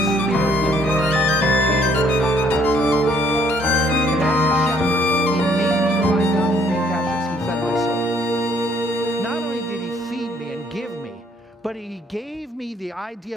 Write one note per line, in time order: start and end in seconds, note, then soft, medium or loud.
0.00 0.31 A#1 medium
0.00 0.34 G3 medium
0.00 0.36 D4 medium
0.00 0.85 G4 medium
0.00 0.23 D5 medium
0.00 0.18 D#6 loud
0.07 0.34 G5 medium
0.19 0.25 D6 loud
0.32 1.39 C2 medium
0.32 1.42 D#3 medium
0.32 0.74 C6 loud
0.62 1.05 D#4 medium
0.73 0.86 D6 loud
0.86 1.31 C5 medium
0.86 1.43 D#5 loud
0.86 1.00 D#6 loud
1.01 1.15 F6 loud
1.13 1.42 G5 medium
1.13 1.30 A6 loud
1.29 1.42 G6 loud
1.41 2.48 C2 medium
1.41 2.52 C3 medium
1.41 1.95 C5 loud
1.41 1.84 A6 loud
1.69 2.12 D#4 medium
1.82 1.94 G6 loud
1.95 3.09 A4 loud
1.95 2.40 C5 medium
1.95 2.01 F6 loud
2.10 2.22 D#6 loud
2.22 2.51 A5 medium
2.22 2.36 D6 loud
2.37 2.43 D#6 loud
2.50 3.61 D2 medium
2.50 3.64 D3 medium
2.50 2.56 A#5 loud
2.65 2.77 C6 loud
2.78 3.24 D4 medium
2.78 2.94 D6 loud
2.93 3.06 C6 loud
3.07 3.53 A#4 medium
3.07 3.63 A#4 loud
3.07 3.52 D6 loud
3.35 3.64 F5 medium
3.50 3.62 F6 loud
3.63 4.77 D#2 medium
3.63 4.79 D#3 medium
3.63 4.23 C5 loud
3.63 3.92 G6 loud
3.92 4.39 C4 medium
3.92 4.07 D#6 loud
4.08 4.13 D6 loud
4.21 4.69 A#4 medium
4.21 4.82 D#5 medium
4.21 4.68 C6 loud
4.51 4.81 G5 medium
4.66 4.80 A#5 loud
4.80 6.01 F2 medium
4.80 5.42 F3 medium
4.80 5.43 A#4 medium
4.80 5.28 D6 loud
5.10 5.60 D4 medium
5.27 5.41 C6 loud
5.39 6.70 G3 medium
5.39 5.91 A#4 medium
5.39 6.04 D5 medium
5.39 5.88 A#5 loud
5.71 6.04 F5 medium
5.89 6.02 D6 loud
6.03 7.36 F2 medium
6.03 6.69 A4 medium
6.03 6.10 C6 loud
6.21 6.36 A#5 loud
6.36 6.91 D#4 medium
6.36 6.53 A5 medium
6.53 6.71 A#5 medium
6.69 7.14 F3 medium
6.69 7.04 C5 medium
6.69 7.27 C5 medium
6.69 7.40 A5 loud
7.07 7.41 G5 medium
7.39 11.34 A#2 medium
7.39 10.96 A#3 medium
7.39 10.96 A#4 medium
7.39 10.96 A#5 loud
7.48 11.41 A#3 medium
7.55 11.48 D4 medium
7.62 11.55 F4 medium
7.69 11.62 A#4 medium
7.75 11.68 F5 medium